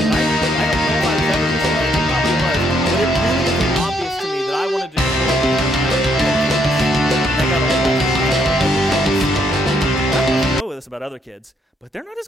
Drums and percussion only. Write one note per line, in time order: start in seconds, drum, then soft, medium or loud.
0.12 kick loud
0.12 crash loud
0.12 crash medium
0.28 crash medium
0.42 snare loud
0.42 crash medium
0.58 crash medium
0.72 kick loud
0.72 crash medium
0.87 crash medium
1.02 snare loud
1.02 crash medium
1.18 kick medium
1.18 crash medium
1.33 kick loud
1.33 crash medium
1.48 crash medium
1.63 snare loud
1.63 crash medium
1.79 crash medium
1.93 kick loud
1.93 crash medium
2.09 crash medium
2.25 snare loud
2.25 crash medium
2.40 kick medium
2.40 crash medium
2.54 kick loud
2.54 crash medium
2.70 crash medium
2.86 snare loud
2.86 crash medium
3.00 crash medium
3.16 kick loud
3.16 crash medium
3.30 crash medium
3.46 snare loud
3.46 crash medium
3.60 kick medium
3.60 crash medium
3.76 kick loud
3.76 crash loud
4.98 kick loud
4.98 crash loud
4.98 crash medium
5.14 crash medium
5.28 snare loud
5.28 crash medium
5.43 kick medium
5.43 crash medium
5.59 kick loud
5.59 crash loud
5.74 kick medium
5.74 crash medium
5.90 snare loud
5.90 crash medium
6.04 kick medium
6.04 crash medium
6.19 kick loud
6.19 crash medium
6.35 crash medium
6.50 snare loud
6.50 crash medium
6.65 kick medium
6.65 crash medium
6.79 kick loud
6.79 crash medium
6.95 kick medium
6.95 crash medium
7.10 snare loud
7.10 crash medium
7.24 kick medium
7.24 crash medium
7.39 kick loud
7.39 crash medium
7.54 crash medium
7.69 snare loud
7.69 crash medium
7.85 kick medium
7.85 crash medium
8.00 kick loud
8.00 crash medium
8.15 kick loud
8.15 crash medium
8.31 snare loud
8.31 crash medium
8.46 kick medium
8.46 crash medium
8.61 kick loud
8.61 crash loud
8.77 crash medium
8.91 snare loud
8.91 crash loud
9.06 kick medium
9.06 crash medium
9.20 kick loud
9.20 crash medium
9.36 kick medium
9.36 crash medium
9.52 snare medium
9.66 snare medium
9.81 kick loud
9.81 crash medium
9.97 crash medium
10.12 snare loud
10.12 crash medium
10.27 kick medium
10.27 crash medium
10.43 kick loud
10.43 crash medium